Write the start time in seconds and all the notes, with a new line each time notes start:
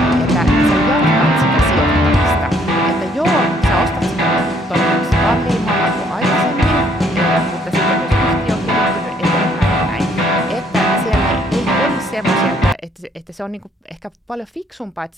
Already playing: E3
0.10 E2 B2, ride
0.28 E2 B2, snare, ride
0.39 snare
0.47 D3 A3 D4, kick, ride
0.58 snare
0.67 G2 D3 G3, snare
1.02 A2 E3 A3, high tom
1.20 C3 G3 C4, high tom
1.41 mid tom
1.57 A2 E3 A3, kick
1.77 D3 A3 D4, floor tom
1.96 floor tom
2.13 E3 G3 B3 E4, kick, open hi-hat
2.51 snare, open hi-hat
2.68 E3 G3 B3 E4
2.89 open hi-hat
3.25 E3 G3 B3 E4, snare, open hi-hat
3.64 E3 G3 B3 E4, kick, open hi-hat
4.02 snare, open hi-hat
4.19 E3 G3 B3 E4
4.38 open hi-hat
4.49 snare
4.74 E3 G3 B3 E4, snare, open hi-hat
5.11 E3 G3 B3 E4, kick, open hi-hat
5.49 snare, open hi-hat
5.69 E3 G3 B3 E4
5.86 open hi-hat
5.97 snare
6.23 E3 G3 B3 E4, snare, open hi-hat
6.59 E3 G3 B3 E4, kick, open hi-hat
7.00 snare, open hi-hat
7.11 snare
7.17 E3 G3 B3 E4
7.36 open hi-hat
7.46 snare
7.73 E3 G3 B3 E4, snare, open hi-hat
8.11 E3 G3 B3 E4, kick, open hi-hat
8.48 snare, open hi-hat
8.69 E3 G3 B3 E4
8.87 open hi-hat
9.23 E3 G3 B3 E4, snare, open hi-hat
9.61 E3 G3 B3 E4, kick, open hi-hat
10.00 snare, open hi-hat
10.18 E3 G3 B3 E4
10.38 open hi-hat
10.48 snare
10.74 E3 G3 B3 E4, snare, open hi-hat
11.13 C3 G3 C4 E4, kick, open hi-hat
11.52 snare, open hi-hat
11.68 C3 G3 C4 E4
11.89 open hi-hat
12.25 C3 G3 C4 E4, snare, open hi-hat
12.62 C3 G3 C4 E4, kick, open hi-hat